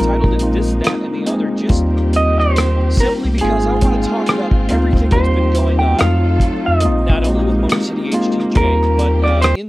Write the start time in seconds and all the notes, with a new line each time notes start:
Already playing: G#3 D#4 A#4
0.00 A#1 G#3 A#3 C4 D#4 F4
0.24 kick
0.39 G#3 A#3 C4 D#4 F4, closed hi-hat
0.84 cross-stick, closed hi-hat
1.26 G#3 A#3 C4 D#4 G#4, closed hi-hat
1.68 D#2 D#3 G3 A#3 C4 D#4 F4 G4, kick, closed hi-hat
1.97 cross-stick
2.13 D#5, closed hi-hat
2.40 C5, cross-stick
2.56 cross-stick, closed hi-hat
2.97 C2 A#4, kick, open hi-hat
3.25 C2
3.38 G#3 A#3 C4 F4 G#4, closed hi-hat
3.42 G#1 G#3 C4 D#4 F4
3.81 G#1 G#3 A#3 C4 D#4 G5, kick, closed hi-hat
4.26 cross-stick, closed hi-hat
4.51 G#1, kick
4.69 D2 G#3 A#3 C4 D#4 F4, closed hi-hat
4.93 kick, cross-stick
5.11 D#2 D#3 G3 A#3 C4 D#4 F4 G4 C5, kick, closed hi-hat
5.55 closed hi-hat
5.79 G5
5.97 F2 F#3 G#3 C4 D#4 F4 A4 F5, cross-stick, closed hi-hat
6.05 A3
6.40 F2, kick, cross-stick, closed hi-hat
6.66 F2 D#5
6.80 G#3 A#3 C4, closed hi-hat
6.85 A#1 G#3 A#3 D#4 F4
7.10 kick
7.24 G#3 A#3 C4 D#4 F#4, closed hi-hat
7.35 G4
7.69 cross-stick, closed hi-hat
8.12 G#3 A#3 C4 D#4 F4, closed hi-hat
8.40 cross-stick
8.55 D#2 D#3 G3 A#3 C4 D#4 E4 G4 A#4, kick, closed hi-hat
8.64 F4
8.83 cross-stick
8.99 closed hi-hat
9.24 D5, cross-stick
9.42 C5, cross-stick, closed hi-hat